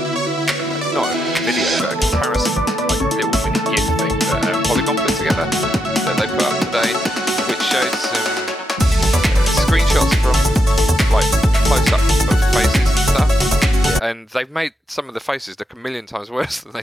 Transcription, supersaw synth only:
X:1
M:4/4
L:1/16
Q:1/4=137
K:A
V:1 name="Supersaw synth"
E c E E c E E d E f E E E g E E | c A A [Bd] A [Bd] A [Bd] A [Bd] A [Ac] A A [ce] A | A [Ac] A A [Ac] A A [ce] A [ce] A A A [ce] A A | [Af] F F [ce] F [ce] F [ce] [Af] F F [ce] F [ce] F [ce] |
[Af] F F [ce] [Af] F F [ce] [Af] F [Af] F z4 | [ce] A A [Bd] A [Bd] A [Bd] A [Bd] A [Ac] A A [ce] A | A [Ac] A A [Ac] A A [ce] A [ce] A A A [ce] A A | [Af] F F [ce] F [ce] F [ce] F [ce] F [ce] F F [Af] F |]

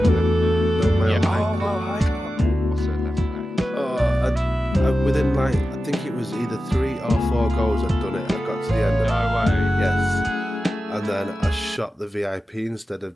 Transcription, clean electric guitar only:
X:1
M:6/8
L:1/8
Q:3/8=51
K:Dlyd
V:1 name="Clean electric guitar"
E, A, D A, F D | D, B, E F, B, E | =C, B, D E, B, D | C, ^E A B, E A |
F, E G A, E G |]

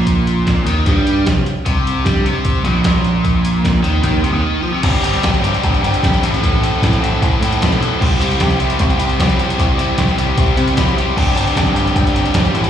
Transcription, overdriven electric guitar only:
X:1
M:4/4
L:1/16
Q:1/4=152
K:C
V:1 name="Overdriven electric guitar"
_B,,6 _E,2 G,4 C,2 z2 | C,4 G,2 C,4 _B,,6- | _B,,6 _E,2 E,2 C, E,3 F, C, | [G,,D,G,CDG]2 [G,,D,G,CDG]2 [G,,D,G,CDG]2 [G,,D,G,CDG]2 [G,,D,G,CDG]2 [G,,D,G,CDG]2 [G,,D,G,CDG]2 [A,,E,CEA]2 |
[A,,E,CEA]2 [A,,E,CEA]2 [A,,E,CEA]2 [A,,E,CEA]2 [A,,E,CEA]2 [A,,E,CEA]2 [A,,E,CEA]2 [A,,E,CEA]2 | [C,G,CEG]2 [C,G,CEG]2 [C,G,CEG]2 [C,G,CEG]2 [C,G,CEG]2 [C,G,CEG]2 [C,G,CEG]2 [C,G,CEG]2 | [C,G,CEG]2 [C,G,CEG]2 [C,G,CEG]2 [C,G,CEG]2 [C,G,CEG]2 [C,G,CEG]2 [C,G,CEG]2 [C,G,CEG]2 | [G,,D,G,CDG]2 [G,,D,G,CDG]2 [G,,D,G,CDG]2 [G,,D,G,CDG]2 [G,,D,G,CDG]2 [G,,D,G,CDG]2 [G,,D,G,CDG]2 [A,,E,CEA]2 |]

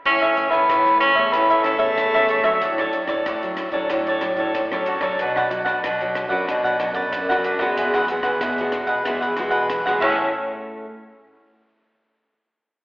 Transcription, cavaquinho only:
X:1
M:4/4
L:1/16
Q:1/4=93
K:A
V:1 name="Cavaquinho"
[EAce] [Ace] z [Ace] [EAce]3 [Ace] [EAce] [Ace] z [Ace]2 [Ace] [EAce] [Ace] | [FAcd] [Acd] z [Acd] [FAcd]3 [Acd] [FAcd] [Acd] z [Acd]2 [Acd] [FAcd] [Acd] | [DBdf] [Bdf] z [Bdf] [DBdf]3 [Bdf] [DBdf] [Bdf] z [Bdf]2 [Bdf] [DBdf] [Bdf] | [EGBf] [GBf] z [GBf] [EGBf]3 [GBf] [EGBf] [GBf] z [GBf]2 [GBf] [EAce]2 |
z16 |]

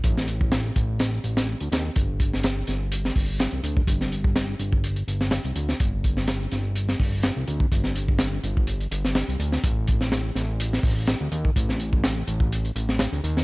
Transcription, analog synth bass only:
X:1
M:4/4
L:1/16
Q:"Swing 16ths" 1/4=125
K:Cdor
V:1 name="Analog synth bass" clef=bass
A,,,6 A,,,4 A,,,3 D,, E,,2 | G,,,6 G,,,4 G,,,3 C,, D,,2 | G,,,6 G,,,4 G,,,3 C,, D,,2 | G,,,6 G,,,4 G,,,3 C,, D,,2 |
G,,,6 G,,,4 G,,,3 C,, D,,2 | A,,,6 A,,,4 A,,,3 D,, E,,2 | A,,,6 A,,,4 A,,,3 D,, E,,2 |]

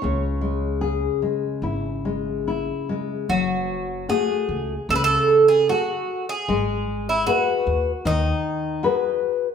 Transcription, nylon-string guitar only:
X:1
M:4/4
L:1/8
Q:1/4=76
K:C#m
V:1 name="Nylon-string guitar"
C, G, G G, E G, E G, | [K:F#dor] F,2 [A,FG]2 C,2 [FGA]2 | G,2 [FGB]2 D,2 [FGB]2 |]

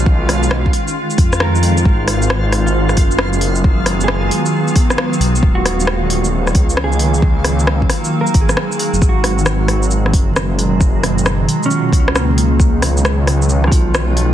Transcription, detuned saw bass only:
X:1
M:4/4
L:1/16
Q:"Swing 16ths" 1/4=134
K:G#dor
V:1 name="Detuned saw bass" clef=bass
B,,,6 z4 E,,6 | G,,,8- G,,,2 F,,,6- | F,,,6 z8 B,,,2 | D,,,8- D,,,2 C,,6- |
C,,6 z4 G,,,2 z3 F,,, | G,,,8- G,,,2 F,,,6- | F,,,6 z4 C,,6 | C,,8- C,,2 B,,,6 |]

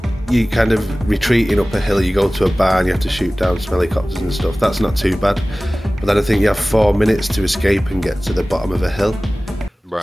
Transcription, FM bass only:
X:1
M:4/4
L:1/8
Q:"Swing 16ths" 1/4=124
K:Cmix
V:1 name="FM bass" clef=bass
z G,,, z G,,, z G,,, z F,,, | z G,,, z G,,, z G,,, z D,, | z G,,, z G,,, z G,,, z D,, | z G,,, z G,,, z G,,, z D,, |
z G,,, z G,,, z G,,, z G,,, |]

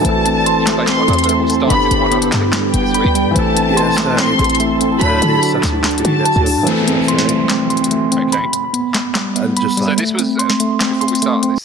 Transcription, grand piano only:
X:1
M:4/4
L:1/8
Q:1/4=145
K:Ador
V:1 name="Grand piano"
[E,CA]8 | [D,B,G]8 | [E,CA]8 | [F,DA]8 |
[E,CA]8 | z8 | z8 |]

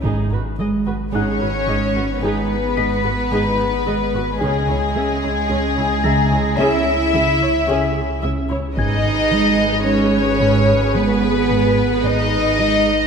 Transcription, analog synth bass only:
X:1
M:4/4
L:1/8
Q:1/4=55
K:G#m
V:1 name="Analog synth bass" clef=bass
G,, G, G, G,, G, G,, G,, G, | C, C C C, C C, C, C | G,, G, G, G,, G, G,, G,, G, |]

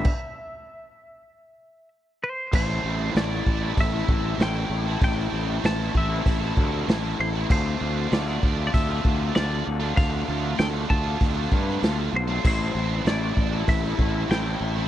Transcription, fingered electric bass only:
X:1
M:4/4
L:1/8
Q:1/4=97
K:Aphr
V:1 name="Fingered electric bass" clef=bass
z8 | A,,, A,,, A,,, A,,, A,,, A,,, A,,, A,,, | A,,, A,,, A,,, A,,, A,,, D,, A,,, A,,, | D,, D,, D,, D,, D,, D,, D,, D,, |
D,, D,, D,, D,, D,, G,, D,, =B,,, | A,,, A,,, A,,, A,,, A,,, A,,, A,,, A,,, |]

